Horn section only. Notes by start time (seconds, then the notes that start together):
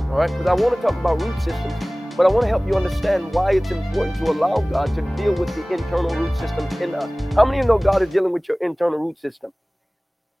0.16 C4 D4 F4
0.27 C4 E4 G4
0.58 D4 F4 A4
0.86 D4 F4 A4
1.20 C4 D4 F4
1.49 F3 A3 D4
5.05 C4 D4 F4
5.16 C4 E4 G4
5.47 D4 F4 A4
5.78 D4 F4 A4
6.11 C4 D4 F4
6.39 F3 A3 D4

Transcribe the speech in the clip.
All right, because I want to talk about root systems, but I want to help you understand why it's important to allow God to deal with the internal root system in us. How many of you know God is dealing with your internal root system?